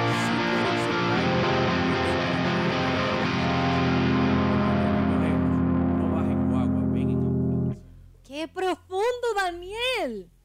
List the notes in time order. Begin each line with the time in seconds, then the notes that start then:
Already playing: A#2 F3 A#3 D4
0.13 A#2 F3 A#3 D4
0.39 A#2 F3 A#3 D4
0.65 A#2 F3 A#3 D4
0.91 A#2 F3 A#3 D4
1.17 F2 C3 F3 G#3 C4
1.42 F2 C3 F3 G#3 C4
1.68 F2 C3 F3 G#3 C4
1.94 F2 C3 F3 G#3 C4
2.19 F2 C3 F3 G#3 C4
2.45 F2 C3 F3 G#3 C4
2.71 F2 C3 F3 G#3 C4
2.97 F2 C3 F3 G#3 C4
3.23 F2 C3 F3 G#3 C4
3.27 F4